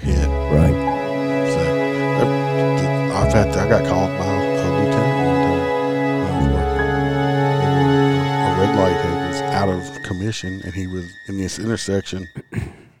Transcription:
0.04 0.81 C#2 soft
0.04 3.18 C#3 soft
0.04 3.18 G#4 soft
0.04 3.18 B4 soft
0.04 5.94 C#5 soft
0.04 3.17 E5 soft
0.04 3.88 D7 soft
0.87 3.19 G#5 soft
3.20 3.97 C#2 soft
3.20 6.34 C#3 soft
3.20 6.34 G#4 soft
3.20 6.34 B4 soft
3.20 6.33 E5 soft
3.20 5.54 E5 soft
3.88 5.14 C#7 soft
5.19 7.52 F#5 soft
6.36 7.12 C#2 soft
6.36 9.49 C#3 soft
6.36 9.49 G#4 soft
6.36 9.49 A4 soft
6.36 9.48 F#5 soft
6.40 12.27 A6 soft
6.79 9.11 G#6 soft
7.19 12.27 A#6 soft

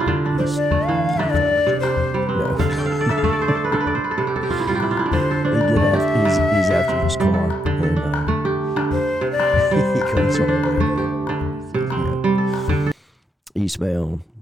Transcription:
0.00 0.11 C3 medium
0.00 0.11 G3 medium
0.00 0.16 A3 medium
0.00 0.25 D4 medium
0.00 1.50 E4 medium
0.00 0.94 F4 medium
0.00 0.85 G4 medium
0.00 0.69 A4 medium
0.00 0.53 B4 medium
0.06 1.18 D3 medium
0.06 calabash thump medium
0.25 0.39 D4 medium
0.25 calabash click soft
0.38 1.19 D4 medium
0.38 0.44 C5 medium
0.55 0.87 D5 medium
0.71 2.71 A3 medium
0.71 calabash thump medium
0.71 calabash click soft
0.86 1.22 E3 medium
0.86 1.19 F5 medium
0.86 calabash click soft
1.17 1.38 D3 medium
1.17 2.88 D4 medium
1.17 1.32 E5 medium
1.17 calabash click soft
1.30 1.79 D5 medium
1.30 calabash thump medium
1.35 2.66 A4 medium
1.67 2.64 C3 medium
1.80 3.25 G4 medium
1.80 2.22 C5 medium
1.80 calabash click soft
1.97 calabash thump medium
2.14 2.64 G3 medium
2.22 2.28 C5 medium
2.27 3.70 C4 medium
2.27 2.59 B4 medium
2.27 calabash click soft
2.45 calabash click soft
2.57 3.72 D3 medium
2.57 4.48 A4 medium
2.57 2.85 F5 medium
2.57 calabash thump medium
2.57 calabash click soft
2.69 3.56 A5 medium
2.78 3.71 G5 medium
2.86 3.16 F5 medium
2.92 3.10 E5 medium
2.92 calabash click soft
3.01 3.32 D5 medium
3.09 3.23 E5 medium
3.09 calabash click medium
3.18 4.17 F5 medium
3.23 5.23 A3 medium
3.23 4.27 E5 medium
3.23 calabash thump medium
3.23 calabash click soft
3.33 3.48 D5 medium
3.41 3.55 C5 medium
3.48 3.87 D5 medium
3.54 3.86 C5 medium
3.54 calabash click soft
3.64 3.80 B4 medium
3.72 3.91 D3 medium
3.72 4.11 A4 medium
3.72 calabash click soft
3.80 4.01 B4 medium
3.86 4.98 D5 medium
3.86 calabash thump medium
3.86 calabash click soft
3.95 4.24 C5 medium
4.04 4.17 B4 medium
4.11 4.35 A4 medium
4.18 5.18 C3 medium
4.18 5.41 B4 medium
4.27 4.43 G4 medium
4.35 5.30 A4 medium
4.35 calabash thump soft
4.43 4.75 G4 medium
4.50 4.67 F4 medium
4.50 calabash thump soft
4.59 4.82 E4 medium
4.67 5.18 G3 medium
4.67 4.88 F4 medium
4.67 calabash thump soft
4.75 5.93 G4 medium
4.80 4.99 E4 medium
4.80 calabash click soft
4.91 6.42 F4 medium
4.97 6.56 E4 medium
4.97 calabash click soft
5.06 5.44 D4 medium
5.12 6.24 D3 medium
5.12 5.56 C5 loud
5.12 calabash thump medium
5.29 6.63 A4 medium
5.29 calabash click soft
5.45 7.13 D4 medium
5.54 5.98 D5 medium
5.61 calabash click soft
5.76 7.76 A3 medium
5.76 calabash thump medium
5.76 calabash click soft
5.93 7.35 G4 medium
5.93 7.54 E5 loud
5.93 calabash click soft
6.25 6.44 D3 medium
6.25 calabash click soft
6.39 calabash thump medium
6.71 7.70 C3 medium
6.88 8.69 C4 medium
6.88 calabash click soft
7.03 calabash thump medium
7.20 7.70 G3 medium
7.34 7.83 A4 medium
7.34 calabash click soft
7.50 calabash click soft
7.65 8.75 D3 medium
7.65 calabash thump medium
7.82 9.15 A4 medium
7.82 calabash click soft
7.96 9.64 D4 medium
8.14 calabash click medium
8.27 10.28 A3 medium
8.27 calabash thump medium
8.27 calabash click soft
8.45 9.86 G4 medium
8.45 calabash click soft
8.76 8.96 D3 medium
8.76 calabash click medium
8.91 9.30 C5 loud
8.91 calabash thump medium
9.21 10.22 C3 medium
9.31 9.76 D5 loud
9.40 11.20 C4 medium
9.40 calabash click soft
9.53 calabash thump medium
9.71 10.22 G3 medium
9.71 11.32 C5 medium
9.85 calabash click soft
10.02 calabash click soft
10.16 11.28 D3 medium
10.16 calabash thump medium
10.33 11.66 A4 medium
10.33 calabash click soft
10.48 12.16 D4 medium
10.64 calabash click medium
10.78 12.80 A3 medium
10.78 calabash thump medium
10.78 calabash click soft
10.96 12.39 G4 medium
10.96 calabash click soft
11.27 11.48 D3 medium
11.27 calabash click soft
11.41 calabash thump medium
11.74 12.74 C3 medium
11.90 12.92 C4 medium
11.90 calabash click soft
12.04 calabash thump medium
12.24 12.74 G3 medium
12.38 12.86 A4 medium
12.54 calabash click medium
12.68 12.92 D3 medium
12.68 calabash thump medium
12.68 calabash click soft
12.86 12.92 A4 medium

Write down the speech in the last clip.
He's In the fire truck. no. he get after he's he's after this car and uh he comes on the radio. He says, you know, eastbound